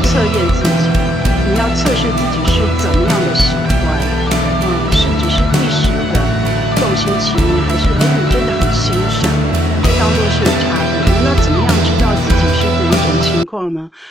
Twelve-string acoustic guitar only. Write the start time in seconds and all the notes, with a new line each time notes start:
0.04 B4
0.65 G4
1.26 G4
1.55 A4
2.17 G4
2.48 B4
3.08 G4
3.69 G4
4.00 A4
4.61 G4
4.92 A4
5.54 F#4
6.15 F#4
6.45 A4
7.06 F#4
7.38 A4
7.99 F#4
8.61 F#4
8.92 A4
9.53 F#4
9.84 B4
10.45 G4
11.07 G4
11.38 A4
11.99 G4
12.30 B4
12.91 G4